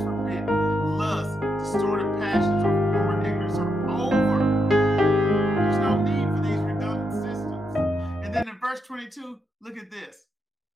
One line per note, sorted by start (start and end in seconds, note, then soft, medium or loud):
0.00 0.44 G#1 medium
0.00 0.44 G#2 medium
0.00 0.13 D#3 soft
0.00 0.50 G#3 medium
0.00 0.16 C4 medium
0.00 0.12 D#4 medium
0.00 0.50 F4 medium
0.00 0.51 G#4 medium
0.18 0.48 C4 medium
0.48 2.30 G#1 soft
0.48 2.30 G#2 medium
0.48 1.38 A#4 medium
0.80 2.00 D#3 soft
1.10 1.71 G#3 soft
1.42 2.31 C4 medium
1.42 1.74 G#4 medium
1.73 2.32 G#3 medium
1.73 2.36 G4 medium
2.03 2.33 D#4 medium
2.33 4.07 G#1 medium
2.33 4.07 G#2 medium
2.33 2.61 F4 medium
2.64 3.79 D#3 medium
2.64 2.95 G4 medium
2.93 3.53 F3 medium
2.93 3.78 G#4 medium
3.24 4.09 G#3 medium
3.54 4.10 F3 medium
3.83 4.10 C4 medium
4.11 5.84 G#1 medium
4.11 5.56 G#2 medium
4.11 4.39 C4 loud
4.40 4.99 D#3 medium
4.40 4.71 C4 medium
4.71 5.28 G#3 medium
4.71 4.98 G#4 loud
4.98 5.85 D#3 medium
4.98 5.59 G4 loud
5.30 5.86 G#3 medium
5.56 5.86 G#2 medium
5.56 7.08 F4 medium
5.87 7.72 G#1 medium
5.87 7.72 G#2 medium
6.17 7.41 D#3 soft
6.48 7.11 G#3 soft
6.79 7.73 C4 medium
7.12 7.74 G#3 medium
7.45 7.75 D#4 soft
7.75 8.43 F2 medium
7.75 8.34 D#5 medium
8.36 8.43 F3 soft
8.36 8.43 G#3 soft
8.36 8.43 D#4 soft
8.36 8.43 F5 medium